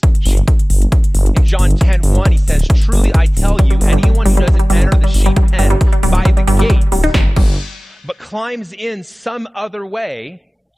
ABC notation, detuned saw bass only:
X:1
M:4/4
L:1/8
Q:1/4=135
K:Cdor
V:1 name="Detuned saw bass" clef=bass
z G,,, z G,,, z G,,, z G,,, | z G,,, z D,,, z G,,, z D,,, | z G,,, z G,,, z G,,, z G,,, | z G,,, z D,,, z G,,, z D,,, |
G,,, G,,, z6 |]